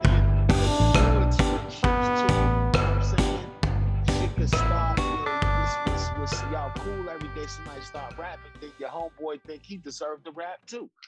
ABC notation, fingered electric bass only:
X:1
M:4/4
L:1/16
Q:"Swing 16ths" 1/4=67
K:G
V:1 name="Fingered electric bass" clef=bass
G,,,3 A,,, B,,,2 z4 A,,,2 G,,,2 z2 | G,,,3 B,,, A,,,2 z2 G,,, z E,,, F,,, G,,,2 F,,, z | G,,,3 A,,, B,,,2 z4 A,,,2 z4 |]